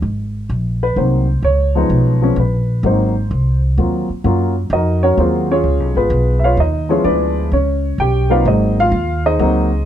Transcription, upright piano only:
0.83 B4
0.97 D#3 F#3 A#3 C4 C5
1.45 C#5
1.75 F3 G#3 B3 D#4
2.22 F3 G#3 B3 C#4 G#4
2.39 B4
2.84 F#3 A#3 C4 D#4 C5
3.78 F#3 A#3 C4 F4
4.24 F#3 A#3 C#4 F4
4.73 D#4 F#4 A#4 D#5
5.03 C#4 F#4 A#4 C#5
5.17 F#3 A#3 C4 F4 F#4 G#4 C5
5.51 C#4 F4 G#4 C#5
5.97 B3 F4 G#4 B4
6.39 E5
6.44 F4 B4 C#5 F5
6.60 D#4 D#5
6.89 F3 G#3 B3 C#4 E4 F4 G#4 C#5
7.04 D4 G#4 B4 D5
7.53 C#4 C#5
8.00 G4 G5
8.30 F#3 A#3 C4 D#4 F4 B4 D5 F5
8.47 D#4 G#4 C5 D#5
8.80 F4 F5
9.26 D#4 G#4 C5 D#5
9.40 F#3 A#3 C4 D#4

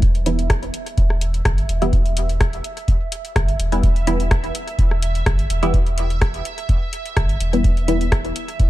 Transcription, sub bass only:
Already playing: E1
0.98 E1
1.45 G1
1.69 E1
3.36 G1
3.59 E1
4.79 E1
5.26 G1
5.50 E1
7.17 G1
7.41 E1
8.60 E1

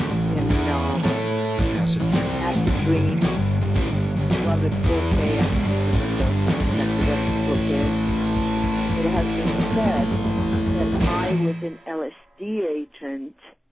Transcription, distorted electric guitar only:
0.09 A2 E3
0.37 A2 E3
0.49 E3 B3 E4
0.89 muted distorted electric guitar stroke
1.03 A3 E4 A4
1.59 A2 E3
1.99 A2 E3
2.12 C3 G3 C4
2.54 A2 E3
2.66 G2 D3
2.79 G2 D3
2.95 G2 D3
3.09 muted distorted electric guitar stroke
3.22 B2 F#3
3.35 G2 D3
3.61 G2 D3
3.74 A2 E3
3.89 G2 D3
4.17 G2 D3
4.30 B2 F#3
4.44 G2 D3
4.72 G2 D3
4.85 E3 B3 E4
5.12 G2 D3
5.26 A2 E3
5.39 G2 D3
5.52 E2 B2
5.66 G2 D3 G3
5.94 A2 E3 A3
6.20 G2 D3 G3
6.47 D3 A3
6.59 G2 D3
6.72 A2 E3 A3
7.00 A2 E3 A3
11.00 A2 E3
11.04 A3

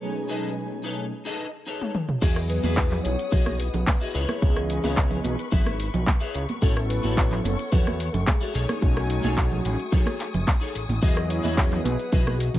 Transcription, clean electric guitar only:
Already playing: D#4 G#4 A4 B4 C#5
0.29 D#4 G#4 A4 B4 D#5
0.71 muted clean electric guitar stroke
0.84 D#4 G#4 A4 B4 C#5
1.25 D#4 G#4 A4 B4 D#5
1.66 D#4 G#4 A4 B4 C#5
2.21 E4 F#4 G#4 D#5
2.49 muted clean electric guitar stroke
2.63 E4 F#4 G#4 B4
3.31 E4 F#4 G#4 D#5
4.01 E4 F#4 G#4 D#5
4.14 E4 G#4 B4 C#5
4.69 muted clean electric guitar stroke
4.84 E4 G#4 B4 C#5
5.51 E4 G#4 B4 E5
6.21 E4 G#4 B4 C#5
6.62 E4 F#4 A4 C#5
6.89 muted clean electric guitar stroke
7.03 E4 F#4 A4 C#5
7.72 E4 F#4 A4 C#5
8.41 E4 F#4 A4 C#5
8.54 D#4 G#4 A4 C#5
9.09 muted clean electric guitar stroke
9.23 D#4 G#4 A4 C#5
9.92 D#4 G#4 A4 C#5
10.61 D#4 G#4 A4 C#5
11.02 E4 F#4 G#4 D#5
11.30 muted clean electric guitar stroke
11.43 E4 F#4 G#4 D#5
12.12 E4 F#4 G#4 D#5

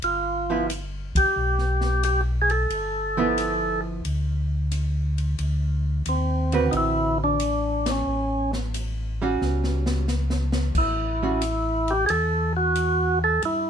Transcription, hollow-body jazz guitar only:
0.50 F3 B3 E4
3.17 F3 B3 E4
6.53 D3 C4 F#4 B4
9.22 G3 C#4 F#4
11.23 G3 C#4 F#4

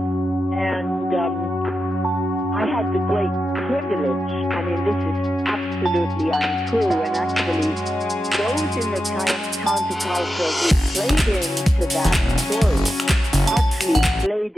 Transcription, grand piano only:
Already playing: C#4 F#4 C#5 F#5
3.09 C#4 F#4 C#5 F#5
6.90 C#4 F#4 C#5 F#5

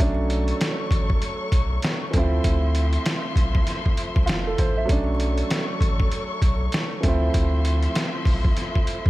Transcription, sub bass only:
0.00 B1
0.91 A1
1.52 B1
2.14 D2
2.45 D2
3.36 B1
4.16 C2
4.29 F1
4.59 A1
4.90 B1
5.81 A1
6.42 B1
7.04 D2
7.34 D2
8.26 B1
9.06 C2

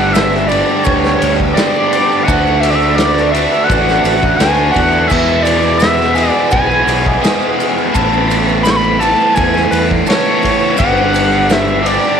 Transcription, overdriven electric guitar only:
Already playing: G2 D3 G3 B3 D4 G4
0.50 G2 D3 G3 B3 D4 G4
1.55 G2 D3 G3 B3 D4 G4
2.26 D3 A3 D4 F#4
3.33 D3 A3 D4 F#4
4.39 D3 A3 D4 F#4
5.08 E2 B2 E3 G#3 B3 G#4
6.15 E2 B2 E3 G#3 B3 G#4
7.21 E2 B2 E3 G#3 B3 G#4
7.92 A2 E3 A3 B3 A4
8.99 A2 E3 A3 B3 A4
10.06 A2 E3 A3 B3 A4
10.75 G2 D3 G3 B3 D4 G4
11.83 G2 D3 G3 B3 D4 G4

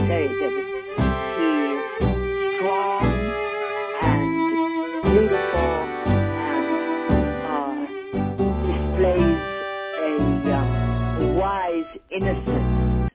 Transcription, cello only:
Already playing: G4
0.91 G#4
0.99 A4
2.01 G4
3.00 G#4
4.03 E4
5.03 G4
5.56 F#4
6.06 E4
7.09 D4
7.36 C4
7.61 D4
7.87 G4

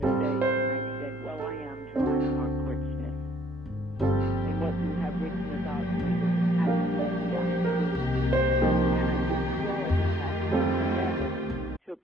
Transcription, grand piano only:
0.03 G3 C4 F4 A4
0.41 C5
1.40 A4
1.96 C4 D4
2.03 F#4 A4
4.00 G3 C4 F4 A4
6.66 D4 G4 A#4 F5
6.99 D5
7.33 C5
7.65 A#4
8.33 C5
8.62 F3 A#3 D#4 G4
9.30 G4
10.51 G3 C4 F4 A4

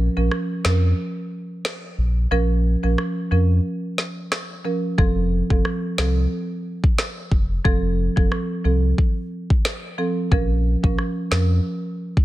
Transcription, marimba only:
0.17 F3 C#4 A#4
0.65 F3 C#4 A#4
2.31 F3 C#4 A#4
2.83 F3 C#4 A#4
3.31 F3 C#4 A#4
4.65 F3 C#4 A#4
4.98 F3 C4 A4
5.50 F3 C4 A4
5.98 F3 C4 A4
7.65 F3 C4 A4
8.17 F3 C4 A4
8.65 F3 C4 A4
9.98 F3 C4 A4
10.31 F3 C#4 A#4
10.83 F3 C#4 A#4
11.31 F3 C#4 A#4

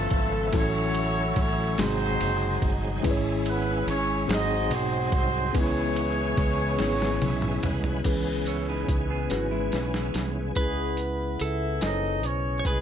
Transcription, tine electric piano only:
Already playing: C#3 F3 B3 C#4 A4 E5
0.52 A2 A3 C#4 E4 F#4 A4
1.78 C3 G#3 B3 D#4 F#4 G#4
1.84 C4
3.03 G#2 G#3 C#4 E4 G#4 B4
3.11 C#5
4.27 G#2 C4 D#4 F#4 G#4 C5
5.53 C#3 B3 C#4 D#4 G#4 B4
5.60 E4
6.78 B3 C#4 E4 G#4 C#5
8.05 C#3 E3 C#4 G#4 B4
9.30 C#4 D#4 G#4 B4
9.37 E4
10.55 C#3 C#4 E4 G#4 B4
11.81 C#4 E4 C5 G#5
11.88 C#5

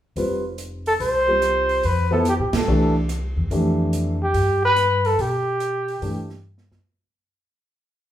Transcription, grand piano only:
0.17 G3 C4 F4 B4
1.28 G3 C4 F4 C5
2.11 F3 B3 E4 A4
2.67 E3 A3 D4 G4
3.51 E3 A3 D4 G4
6.02 E3 A3 D4 G4

